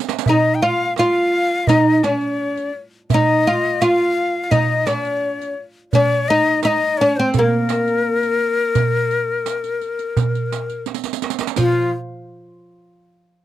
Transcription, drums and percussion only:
0.00 riq
0.09 riq, darbuka ka
0.19 riq
0.26 riq, darbuka dum
0.96 riq, darbuka tek
1.67 riq, darbuka dum
2.03 riq, darbuka tek
2.21 riq, darbuka ka
2.57 riq, darbuka ka
3.10 riq, darbuka dum
3.46 riq, darbuka ka
3.82 riq, darbuka tek
4.52 riq, darbuka dum
4.87 riq, darbuka tek
5.04 riq, darbuka ka
5.40 riq, darbuka ka
5.93 riq, darbuka dum
6.28 riq, darbuka ka
6.63 riq, darbuka tek
7.34 riq, darbuka dum
7.69 riq, darbuka tek
7.87 riq, darbuka ka
8.23 riq, darbuka ka
8.75 riq, darbuka dum
9.11 riq
9.46 riq, darbuka tek
9.63 riq, darbuka ka
9.81 riq, darbuka ka
9.99 riq
10.17 riq, darbuka dum
10.34 riq, darbuka ka
10.52 riq, darbuka tek
10.70 riq, darbuka ka
10.86 riq, darbuka tek
10.94 riq
11.04 riq, darbuka ka
11.13 riq
11.22 riq, darbuka tek
11.30 riq
11.39 riq, darbuka ka
11.47 riq
11.56 riq, darbuka dum

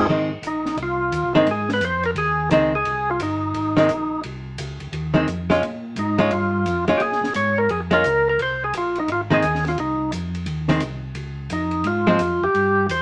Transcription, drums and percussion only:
0.43 hi-hat pedal, ride
0.66 snare
0.77 ride
1.12 hi-hat pedal, ride
1.47 ride
1.69 snare
1.81 hi-hat pedal, ride
2.03 ride
2.16 ride
2.51 hi-hat pedal, ride
2.85 ride
3.20 hi-hat pedal, ride
3.54 ride
3.77 snare
3.89 hi-hat pedal, ride
4.23 ride
4.58 hi-hat pedal, ride
4.80 ride
4.93 ride
5.28 hi-hat pedal, ride
5.50 snare
5.63 ride
5.96 hi-hat pedal, ride
6.18 ride
6.31 ride
6.66 hi-hat pedal, ride
6.88 ride
7.00 ride
7.12 snare
7.24 snare
7.34 hi-hat pedal, ride
7.69 ride
7.91 ride
8.04 hi-hat pedal, ride
8.39 ride
8.73 hi-hat pedal, ride
8.95 ride
9.08 ride
9.42 hi-hat pedal, ride
9.55 snare
9.65 snare, ride
9.78 ride
10.12 hi-hat pedal, ride
10.35 ride
10.46 ride
10.68 snare
10.80 hi-hat pedal, ride
11.15 ride
11.50 hi-hat pedal, ride
11.71 ride
11.84 ride
12.19 hi-hat pedal, ride
12.55 ride
12.89 hi-hat pedal, ride

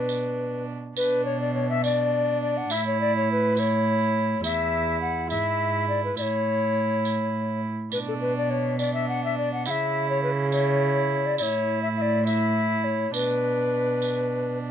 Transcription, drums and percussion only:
0.09 tambourine
0.97 tambourine
1.84 tambourine
2.70 tambourine
3.56 tambourine
4.44 tambourine
5.30 tambourine
6.17 tambourine
7.05 tambourine
7.92 tambourine
8.79 tambourine
9.66 tambourine
10.52 tambourine
11.38 tambourine
12.27 tambourine
13.14 tambourine
14.02 tambourine

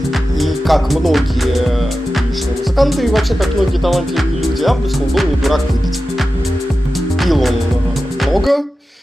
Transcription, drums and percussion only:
0.03 high conga, low conga, cabasa
0.15 kick, clap, cabasa
0.29 high conga
0.40 open hi-hat, cabasa
0.55 cabasa
0.65 kick, high conga, low conga, cabasa
0.90 open hi-hat, low conga, cabasa
1.06 cabasa
1.16 kick, clap, high conga, cabasa
1.30 kick
1.41 clap, open hi-hat, cabasa
1.55 open hi-hat, cabasa
1.66 kick, cabasa
1.81 high conga
1.91 open hi-hat, cabasa
2.06 high conga, cabasa
2.16 kick, clap, cabasa
2.31 high conga
2.41 open hi-hat, cabasa
2.56 cabasa
2.67 kick, cabasa
2.81 low conga
2.92 open hi-hat, high conga, cabasa
3.07 cabasa
3.17 kick, clap, cabasa
3.31 kick, high conga
3.42 clap, open hi-hat, cabasa
3.57 cabasa
3.68 kick, cabasa
3.82 high conga
3.93 open hi-hat, low conga, cabasa
4.07 high conga, cabasa
4.18 kick, clap, cabasa
4.33 high conga
4.43 open hi-hat, cabasa
4.58 cabasa
4.67 kick, high conga, low conga, cabasa
4.94 open hi-hat, low conga, cabasa
5.09 cabasa
5.19 kick, clap, high conga, cabasa
5.33 kick
5.44 clap, open hi-hat, cabasa
5.59 cabasa
5.69 kick, cabasa
5.84 high conga
5.95 open hi-hat, cabasa
6.08 high conga, cabasa
6.20 kick, clap, cabasa
6.34 high conga
6.45 open hi-hat, cabasa
6.60 cabasa
6.70 kick, cabasa
6.85 low conga
6.95 open hi-hat, high conga, cabasa
7.10 cabasa
7.20 kick, clap, cabasa
7.35 kick, high conga
7.46 clap, open hi-hat, cabasa
7.61 cabasa
7.71 kick, cabasa
7.85 high conga
7.96 open hi-hat, low conga, cabasa
8.11 high conga, cabasa
8.21 kick, clap, cabasa
8.36 high conga

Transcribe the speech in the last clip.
И как многие уличные музыканты, и вообще как многие талантливые люди, Августин был не дурак выпить. Пил он э, много,